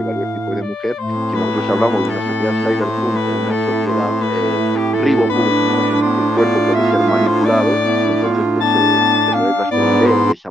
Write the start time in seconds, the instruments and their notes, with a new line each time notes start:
Already playing: baritone saxophone A2, clarinet A3, alto saxophone E4, soprano saxophone F5
0.62 soprano saxophone D5
0.98 baritone saxophone A2, clarinet A3, soprano saxophone C5
1.17 clarinet C4
1.35 clarinet A3, soprano saxophone B4
1.54 clarinet C4
1.71 clarinet A3
1.90 clarinet C4
2.09 clarinet A3, soprano saxophone A4
2.26 clarinet C4
2.45 clarinet A3
2.62 clarinet C4
2.80 clarinet A3, soprano saxophone C5
2.98 clarinet C4
3.15 clarinet A3, alto saxophone E4, soprano saxophone B4
3.33 clarinet C4
3.50 clarinet A3, soprano saxophone A4
3.68 clarinet C4
3.85 clarinet A3, soprano saxophone C5
4.03 clarinet C4
4.21 clarinet A3, alto saxophone E4, soprano saxophone B4
4.40 clarinet C4
4.58 clarinet A3
4.75 clarinet C4, soprano saxophone G4
4.93 clarinet A3, soprano saxophone A4
5.14 clarinet C4
5.30 baritone saxophone A2, clarinet B3, alto saxophone D4, soprano saxophone B4
5.50 clarinet D4
5.68 clarinet B3
5.87 clarinet D4
6.02 clarinet B3, soprano saxophone C5
6.22 clarinet D4
6.37 clarinet B3, alto saxophone F4, soprano saxophone D5
6.58 clarinet D4
6.74 clarinet B3, soprano saxophone E5
6.91 clarinet D4, soprano saxophone F5
7.08 clarinet B3, soprano saxophone E5
7.27 clarinet D4, soprano saxophone C5
7.45 clarinet B3, alto saxophone D4, soprano saxophone D5
7.66 clarinet D4
7.85 clarinet B3, alto saxophone E4
8.05 clarinet D4
8.23 clarinet B3, alto saxophone F4
8.44 clarinet D4
8.61 clarinet B3, alto saxophone D4, soprano saxophone A5
8.81 clarinet D4
8.98 clarinet B3
9.17 clarinet D4
9.33 clarinet B3, soprano saxophone F5
9.54 clarinet D4
9.70 baritone saxophone G#2, alto saxophone B3, clarinet E4, soprano saxophone D5
9.89 clarinet D4
10.06 clarinet E4, soprano saxophone C5
10.25 clarinet D4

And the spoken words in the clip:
hay varios tipos de mujer. Si nosotros hablamos de una sociedad cyberpunk o una sociedad eh, ribopunk, ¿no? en que el cuerpo puede ser manipulado, entonces pues eh, se puede trascender de esa